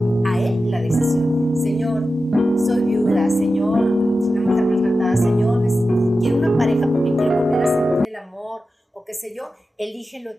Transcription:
Already playing: A#2 F#3 A#3 F4 G#4
0.90 D#3 B3
0.97 C#4 A#4
2.33 G#3 B3 D4
2.37 F#4 A#4
3.06 G3 C#4 D#4
3.11 B4
3.74 G#3 B3 F#4
3.79 A#4
4.46 G3 B3 F#4
4.51 A4
5.14 A#2 F#3
5.19 A#3 F4
5.25 G#4
5.89 A#3 F#4
6.25 C#4 A#4
6.47 G#4
6.54 D#3 B3
6.61 C#4 A#4
6.95 F4 C#5
7.19 F#4 D#5
7.30 G#4 F5
7.53 A#4 F#5
7.64 F#4 D#5
7.91 F4 C#5
8.00 G#3 B3

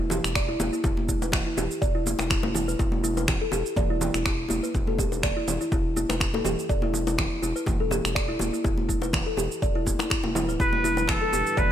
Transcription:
Already playing: E1
0.10 G4, low bongo, high conga, low conga, shaker
0.24 E1, finger snap, shaker
0.35 D5, finger snap, kick, low bongo, shaker
0.48 E4
0.60 E1, low bongo, high conga, shaker
0.73 E4, shaker
0.84 E1 E4, kick, low bongo, shaker
0.97 high conga
1.08 E4, kick, low bongo, shaker
1.22 B4, high bongo, shaker
1.32 finger snap, kick, low bongo, high conga, low conga, shaker
1.46 E4
1.57 E1 G4, low bongo, low conga, shaker
1.71 shaker
1.82 E1 D5, kick, low bongo, shaker
1.95 E4
2.06 low bongo, high conga, shaker
2.19 E1 E4, finger snap, high bongo, shaker
2.30 E4, finger snap, kick, low bongo, shaker
2.43 high bongo, high conga
2.54 E4, low bongo, low conga, shaker
2.68 B4, shaker
2.79 E1 E4, kick, low bongo, shaker
2.92 high conga
3.04 E4, low bongo, shaker
3.17 B4, high bongo, shaker
3.28 finger snap, kick, low bongo, high conga, low conga, shaker
3.41 A4
3.52 E1 G4, low bongo, shaker
3.66 shaker
3.76 E1 D5, kick, low bongo, high conga, low conga, shaker
3.90 E4
4.01 low bongo, high conga, low conga, shaker
4.14 E1 E4, finger snap, shaker
4.25 E4, finger snap, kick, low bongo, shaker
4.49 E1 E4, low bongo, high conga, shaker
4.63 B4, shaker
4.74 E1, kick, low bongo, shaker
4.87 A4, high conga
4.99 G4, kick, low bongo, shaker
5.12 high bongo, shaker
5.23 D5, finger snap, kick, low bongo, high conga, low conga, shaker
5.37 E4
5.48 E1, low bongo, low conga, shaker
5.61 E4, shaker
5.72 E1 E4, kick, low bongo, shaker
5.96 E4, low bongo, high conga, shaker
6.09 E1 B4, finger snap, high bongo, shaker
6.20 finger snap, kick, low bongo, shaker
6.34 A4, high bongo, high conga
6.45 E1 G4, low bongo, low conga, shaker
6.59 shaker
6.69 E1 D5, kick, low bongo, shaker
6.82 E4, high conga
6.93 low bongo, shaker
7.07 E4, high bongo, shaker
7.18 E4, finger snap, kick, low bongo, high conga, low conga, shaker
7.42 E1 E4, low bongo, shaker
7.56 B4, shaker
7.66 E1, kick, low bongo, high conga, low conga, shaker
7.80 A4
7.91 G4, low bongo, high conga, low conga, shaker
8.05 E1, finger snap, shaker
8.15 D5, finger snap, kick, low bongo, shaker
8.28 E4
8.39 E1, low bongo, high conga, shaker
8.53 E4, shaker
8.64 E1 E4, kick, low bongo, shaker
8.78 high conga
8.89 E4, kick, low bongo, shaker
9.02 B4, high bongo, shaker
9.13 finger snap, kick, low bongo, high conga, low conga, shaker
9.26 A4
9.37 E1 G4, low bongo, low conga, shaker
9.52 shaker
9.62 E1 D5, kick, low bongo, shaker
9.75 E4
9.86 kick, low bongo, high conga, shaker
9.99 E4, finger snap, high bongo, shaker
10.10 E4, finger snap, kick, low bongo, shaker
10.24 E1, high bongo, high conga
10.35 E4, low bongo, low conga, shaker
10.48 D1 B4, shaker
10.60 E1 G3 D4 E4 B4, kick, low bongo, shaker
10.73 high conga
10.84 E4, low bongo, shaker
10.97 B4, high bongo, shaker
11.08 A4, finger snap, kick, low bongo, high conga, low conga, shaker
11.22 A4
11.33 E1 G4, low bongo, shaker
11.47 shaker
11.57 E1 B4 D5, kick, low bongo, high conga, low conga, shaker

